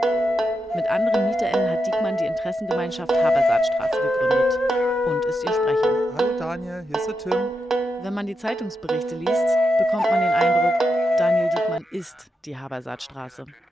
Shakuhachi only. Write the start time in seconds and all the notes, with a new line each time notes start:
0.05 E5
0.70 F5
0.77 E5
1.32 F5
1.53 E5
3.11 E5
3.81 E5
3.92 C5
4.69 B4
5.47 A4
9.28 E5
9.98 A5
10.03 F5
10.75 E5 F5